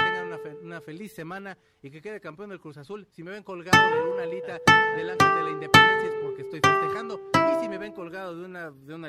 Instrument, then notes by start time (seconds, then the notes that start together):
koto
Already playing: A4 B4
3.73 A4
3.90 A#4
4.01 B4
4.67 A4
5.20 G4
5.74 A4
6.19 G#4
6.30 G4
6.64 G4
7.34 E4